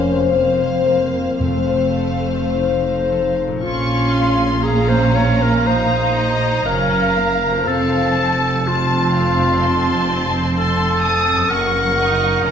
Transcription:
0.00 1.40 F1 soft
0.00 1.40 F2 soft
0.00 1.41 F3 soft
0.00 0.28 A#3 soft
0.00 0.94 A#3 soft
0.00 1.69 C4 soft
0.00 0.27 C#4 medium
0.00 0.84 A#4 soft
0.00 0.30 C5 soft
0.00 0.56 C5 soft
0.00 0.28 F5 soft
0.29 1.39 A#3 soft
0.29 3.11 C4 soft
0.29 1.39 C5 soft
0.29 2.55 F5 soft
0.29 1.39 F5 soft
0.57 2.26 C5 soft
0.86 1.46 A#4 soft
1.13 3.38 F4 soft
1.40 3.38 F1 soft
1.40 3.06 F2 soft
1.40 3.39 F2 soft
1.40 5.32 F3 soft
1.40 3.43 A3 soft
1.40 3.39 C5 soft
1.40 3.40 F5 soft
1.71 3.67 C4 soft
1.99 3.11 A4 soft
2.27 2.83 C5 soft
2.53 3.65 D#4 medium
2.53 6.46 F5 soft
2.84 3.68 C5 soft
3.12 3.68 A4 soft
3.39 3.59 F4 soft
3.47 7.37 A#2 soft
3.52 7.42 A#3 soft
3.56 7.46 C#4 soft
3.61 6.63 A#1 medium
3.61 6.63 A#2 medium
3.61 7.51 F4 soft
3.61 4.65 F4 medium
3.61 4.10 C#6 medium
3.65 4.61 C#4 medium
3.65 4.61 F5 medium
4.13 4.64 C6 soft
4.64 5.64 C#4 medium
4.64 4.90 G#4 medium
4.64 5.64 F5 medium
4.64 7.66 A#5 medium
4.89 5.17 C5 medium
5.16 5.43 C#5 medium
5.42 5.68 A#4 medium
5.66 6.67 D#4 medium
5.66 6.65 C5 medium
5.66 6.16 F5 soft
6.17 6.67 D#5 medium
6.66 7.64 F#1 soft
6.66 7.64 F#2 soft
6.66 7.16 C#4 medium
6.66 7.63 A#4 medium
6.66 7.65 F5 medium
7.16 7.66 A#3 medium
7.48 11.38 F2 medium
7.53 11.43 C4 soft
7.57 11.47 F4 soft
7.62 11.50 F1 medium
7.62 8.65 C4 medium
7.62 11.52 A4 soft
7.66 11.51 F2 medium
7.66 8.69 A4 medium
7.66 8.15 F5 medium
7.66 8.64 A5 medium
8.14 8.65 A5 medium
8.65 11.46 C4 medium
8.65 10.32 F4 medium
8.65 9.61 A5 medium
8.65 9.15 A5 medium
9.15 9.62 F5 medium
9.62 10.56 A5 medium
9.62 10.55 C6 medium
10.56 11.52 A4 medium
10.56 11.49 A5 medium
10.56 11.02 C6 medium
11.02 11.49 D#6 medium
11.32 12.51 F#2 soft
11.36 12.51 A#3 soft
11.41 12.51 C#4 soft
11.46 11.96 A#3 medium
11.46 12.51 A#4 soft
11.50 12.43 F#1 medium
11.50 12.42 F#2 medium
11.50 12.51 A#4 medium
11.50 12.44 F#5 medium
11.50 12.44 C#6 medium
11.97 12.43 D#4 medium
12.44 12.51 F1 medium
12.44 12.51 F2 medium
12.44 12.51 C#4 medium
12.44 12.51 F#5 medium
12.44 12.51 A#5 medium

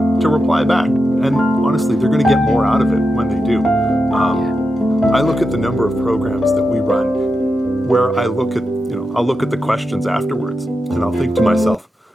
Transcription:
0.00 2.21 F2 soft
0.00 0.32 A3 soft
0.00 0.41 C4 soft
0.00 2.24 F5 medium
0.18 0.55 F4 soft
0.41 0.78 C4 soft
0.65 1.01 A3 soft
0.87 1.24 C3 soft
1.12 1.47 C4 soft
1.33 1.69 A3 soft
1.33 2.21 A5 soft
1.33 2.22 C6 soft
1.39 2.24 F6 soft
1.57 1.93 F4 soft
1.80 2.16 C4 soft
2.03 2.25 A3 soft
2.25 4.99 D2 soft
2.25 3.64 G5 medium
2.49 2.86 C4 soft
2.73 3.09 A3 soft
2.95 3.32 F4 soft
3.19 3.56 C4 soft
3.42 3.79 A3 soft
3.65 4.02 A2 soft
3.65 4.11 F5 medium
3.89 4.25 C4 soft
4.11 4.48 A3 soft
4.11 4.99 A5 soft
4.11 5.01 C6 soft
4.17 5.02 F6 soft
4.34 4.71 F4 soft
4.58 4.94 C4 soft
4.80 5.03 A3 soft
5.02 7.85 C2 medium
5.02 6.42 E5 medium
5.25 5.62 C4 soft
5.48 5.85 G2 soft
5.72 6.09 G4 soft
5.96 6.33 C4 soft
6.18 6.56 G2 soft
6.42 6.80 C4 soft
6.42 6.90 D5 medium
6.66 7.05 G2 soft
6.89 7.29 C4 soft
6.89 7.89 C5 medium
7.15 7.54 G4 soft
7.40 7.80 C4 soft
7.65 7.90 G2 soft
7.90 10.87 G2 soft
7.90 10.41 B4 medium
8.16 8.56 D4 soft
8.40 8.81 B3 soft
8.66 9.06 G4 soft
8.91 9.31 D4 soft
9.16 9.55 B3 soft
9.40 9.80 D3 soft
9.65 10.05 D4 soft
9.91 10.31 B3 soft
10.15 10.56 G4 soft
10.41 10.81 D4 soft
10.67 10.91 B3 soft
10.90 11.75 F2 soft
11.14 11.52 F4 soft
11.37 11.75 A3 soft
11.37 11.75 C5 medium
11.61 11.75 A4 soft

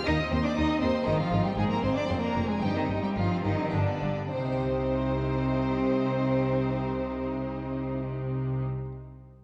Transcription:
0.00 1.00 C4 medium
0.00 1.01 D#4 medium
0.00 1.02 G4 medium
0.07 0.15 D#2 medium
0.07 0.29 D#2 medium
0.07 0.15 D#4 loud
0.07 0.18 D#4 medium
0.07 0.31 D#5 medium
0.07 0.32 D#6 loud
0.20 0.32 C4 medium
0.31 0.54 D#2 medium
0.31 0.40 D#2 medium
0.31 0.36 C4 medium
0.31 0.44 D#4 medium
0.31 0.36 C5 medium
0.31 0.44 C6 loud
0.44 0.57 C4 medium
0.44 0.49 D4 medium
0.44 0.56 D5 medium
0.44 0.57 D6 loud
0.56 0.79 D#2 medium
0.56 0.64 D#2 medium
0.56 0.65 D#2 medium
0.56 0.80 D#4 medium
0.56 0.68 D#4 medium
0.56 0.81 D#5 loud
0.56 0.82 D#6 loud
0.69 0.82 C4 medium
0.80 0.90 D#2 medium
0.80 1.04 D#2 medium
0.80 0.88 C4 medium
0.80 0.94 D#4 medium
0.80 1.06 C5 medium
0.80 1.06 C6 loud
0.94 1.07 C4 medium
1.01 2.03 G#3 medium
1.01 2.03 C4 medium
1.01 2.04 D#4 medium
1.06 1.15 G#1 medium
1.06 1.15 G#2 medium
1.06 1.30 G#2 medium
1.06 1.20 D#3 medium
1.06 1.18 D#4 medium
1.06 1.19 D#4 medium
1.06 2.05 G#4 medium
1.06 1.19 D#5 loud
1.19 1.44 F3 medium
1.19 1.32 C4 medium
1.19 1.44 F4 medium
1.19 1.44 F5 medium
1.31 1.40 G#1 medium
1.31 1.40 G#2 medium
1.31 1.55 G#2 medium
1.31 1.44 D#4 medium
1.45 1.56 G3 medium
1.45 1.57 C4 medium
1.45 1.57 G4 medium
1.45 1.58 G5 medium
1.57 1.65 G#1 medium
1.57 1.65 G#2 medium
1.57 1.80 G#2 medium
1.57 1.70 G#3 medium
1.57 1.69 D#4 medium
1.57 1.70 G#4 medium
1.57 1.63 G#5 loud
1.70 1.84 A#3 medium
1.70 1.83 C4 medium
1.70 1.83 A#4 medium
1.70 1.83 A#5 medium
1.83 1.91 G#1 medium
1.83 2.06 G#2 medium
1.83 1.91 G#2 medium
1.83 1.97 C4 medium
1.83 1.96 D#4 medium
1.83 1.88 C5 medium
1.83 1.96 C6 loud
1.95 2.07 C4 medium
1.95 2.08 D4 medium
1.95 2.08 D5 medium
1.95 2.08 D6 loud
2.04 2.56 C4 medium
2.04 2.21 C4 medium
2.04 2.58 D4 medium
2.04 2.59 G#4 medium
2.04 2.13 C6 loud
2.09 2.17 F1 medium
2.09 2.32 F2 medium
2.09 2.17 F2 medium
2.09 2.21 C4 medium
2.09 2.22 C5 medium
2.21 2.50 A#3 medium
2.21 2.35 D4 medium
2.21 2.48 A#4 medium
2.21 2.48 A#5 medium
2.35 2.43 F1 medium
2.35 2.59 F2 medium
2.35 2.44 F2 medium
2.35 2.49 C4 medium
2.48 2.63 G#3 medium
2.48 2.62 D4 medium
2.48 2.54 G#4 medium
2.48 2.62 G#5 loud
2.57 3.67 C4 medium
2.57 3.68 D#4 medium
2.57 3.69 G4 medium
2.57 2.75 G5 loud
2.61 2.70 G1 medium
2.61 2.69 G2 medium
2.61 2.86 G2 medium
2.61 2.75 G3 medium
2.61 2.74 D#4 medium
2.61 2.75 G4 medium
2.74 2.84 D#3 medium
2.74 2.89 C4 medium
2.74 3.02 D#4 medium
2.74 3.02 D#5 loud
2.88 2.96 G1 medium
2.88 2.97 G2 medium
2.88 3.14 G2 medium
2.88 3.02 D#4 medium
3.02 3.18 G3 medium
3.02 3.16 C4 medium
3.02 3.16 G4 medium
3.02 3.08 G5 medium
3.16 3.24 G1 medium
3.16 3.24 G2 medium
3.16 3.41 G2 medium
3.16 3.46 F3 medium
3.16 3.29 D#4 medium
3.16 3.43 F4 medium
3.16 3.43 F5 medium
3.31 3.44 C4 medium
3.44 3.52 G1 medium
3.44 3.52 G2 medium
3.44 3.70 G2 medium
3.44 3.75 D#3 medium
3.44 3.72 D#4 medium
3.44 3.59 D#4 medium
3.44 3.72 D#5 medium
3.58 3.73 C4 medium
3.68 4.28 B3 medium
3.68 4.28 F4 soft
3.68 4.29 G4 medium
3.68 4.30 D5 medium
3.72 3.81 G1 medium
3.72 3.99 G2 medium
3.72 3.81 G2 medium
3.72 4.31 D3 medium
3.72 4.30 D4 medium
3.72 3.86 D4 medium
3.87 4.02 B3 medium
4.01 4.10 G1 medium
4.01 4.28 G2 medium
4.01 4.10 G2 medium
4.01 4.17 D4 medium
4.17 4.32 B3 medium
4.31 8.64 C2 medium
4.31 8.64 C3 medium
4.31 8.64 C4 medium
4.31 8.64 D#4 medium
4.31 8.64 C5 medium
4.31 8.64 C5 loud
4.38 8.71 C4 medium
4.44 8.78 D#4 medium
4.52 8.85 G4 medium
4.59 8.92 D#5 medium

